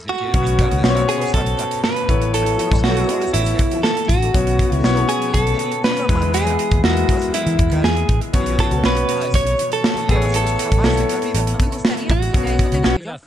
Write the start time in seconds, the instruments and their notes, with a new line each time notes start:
0.09 clean electric guitar F#4
0.34 picked electric bass B1, grand piano B2 B3 C#4 F#4 C#5, kick, closed hi-hat
0.47 closed hi-hat
0.59 kick, closed hi-hat
0.71 picked electric bass C#2, closed hi-hat
0.83 picked electric bass B1, grand piano B3 C#4 F#4 C5, snare
0.90 grand piano C#5
0.97 closed hi-hat
1.09 clean electric guitar G#4, closed hi-hat
1.21 closed hi-hat
1.34 picked electric bass B1, clean electric guitar A4, kick, closed hi-hat
1.46 closed hi-hat
1.59 closed hi-hat
1.71 closed hi-hat
1.84 clean electric guitar B4, snare
1.96 closed hi-hat
2.09 picked electric bass A1, grand piano A2 B3 E4 A4 C#5, kick, closed hi-hat
2.22 closed hi-hat
2.34 clean electric guitar A4, closed hi-hat
2.46 closed hi-hat
2.59 closed hi-hat
2.71 picked electric bass A1, kick, closed hi-hat
2.84 picked electric bass B1, grand piano B3 E4 A4 C#5, clean electric guitar F#4, snare
2.97 closed hi-hat
3.09 closed hi-hat
3.22 closed hi-hat
3.33 picked electric bass A1, clean electric guitar E4, closed hi-hat
3.46 closed hi-hat
3.59 kick, closed hi-hat
3.71 closed hi-hat
3.83 clean electric guitar A4, snare
3.97 closed hi-hat
4.08 picked electric bass A1, clean electric guitar F#4, kick, closed hi-hat
4.22 closed hi-hat
4.34 picked electric bass B1, grand piano B2 B3 C#4 F#4 C#5, kick, closed hi-hat
4.47 closed hi-hat
4.59 kick, closed hi-hat
4.72 picked electric bass C#2, closed hi-hat
4.76 clean electric guitar E4
4.84 picked electric bass B1, grand piano B3 C#4 F#4 C#5, snare
4.97 closed hi-hat
5.09 clean electric guitar G#4, closed hi-hat
5.22 closed hi-hat
5.34 picked electric bass B1, clean electric guitar A4, kick, closed hi-hat
5.47 closed hi-hat
5.59 closed hi-hat
5.72 closed hi-hat
5.84 clean electric guitar B4, snare
5.97 closed hi-hat
6.09 picked electric bass E2, grand piano E3 G#3 B3 E4 B4, kick, closed hi-hat
6.22 closed hi-hat
6.34 clean electric guitar G#4, closed hi-hat
6.47 closed hi-hat
6.59 closed hi-hat
6.71 picked electric bass D#2, kick, closed hi-hat
6.84 picked electric bass E2, grand piano G#3 B3 E4 A#4, clean electric guitar F#4, snare
6.91 grand piano B4
6.97 closed hi-hat
7.09 kick, closed hi-hat
7.22 closed hi-hat
7.34 clean electric guitar E4, closed hi-hat
7.47 picked electric bass E3, closed hi-hat
7.59 picked electric bass E2, kick, closed hi-hat
7.71 picked electric bass D#2, closed hi-hat
7.84 picked electric bass E2, clean electric guitar G#4, snare
7.97 closed hi-hat
8.09 picked electric bass A1, kick, closed hi-hat
8.21 closed hi-hat
8.33 picked electric bass B1, grand piano B2 B3 C#4 F#4 C#5, kick, closed hi-hat
8.46 closed hi-hat
8.59 clean electric guitar A4, kick, closed hi-hat
8.71 picked electric bass C#2, closed hi-hat
8.83 picked electric bass B1, grand piano B3 C#4 F#4 C#5, clean electric guitar B4, snare
8.97 closed hi-hat
9.09 closed hi-hat
9.21 closed hi-hat
9.34 picked electric bass B1, clean electric guitar C#5, kick, closed hi-hat
9.47 closed hi-hat
9.59 closed hi-hat
9.72 clean electric guitar A4, closed hi-hat
9.84 snare
9.97 closed hi-hat
10.09 picked electric bass A1, grand piano A2 B3 E4 A4 B4, clean electric guitar G#4, kick, closed hi-hat
10.16 grand piano C#5
10.22 closed hi-hat
10.34 clean electric guitar A4, closed hi-hat
10.47 closed hi-hat
10.59 closed hi-hat
10.72 picked electric bass A1, kick, closed hi-hat
10.84 picked electric bass B1, grand piano B3 E4 A4 C#5, snare
10.97 closed hi-hat
11.09 closed hi-hat
11.22 closed hi-hat
11.34 picked electric bass A1, closed hi-hat
11.47 closed hi-hat
11.60 kick, closed hi-hat
11.72 closed hi-hat
11.85 snare
11.97 closed hi-hat
12.09 picked electric bass A1, clean electric guitar F#4, kick, closed hi-hat
12.22 closed hi-hat
12.34 picked electric bass B1, grand piano B2 B3 C#4 F#4 C#5, kick, closed hi-hat
12.47 closed hi-hat
12.59 kick, closed hi-hat
12.72 picked electric bass C#2, closed hi-hat
12.83 picked electric bass B1, grand piano B3 C#4 F#4 C#5, snare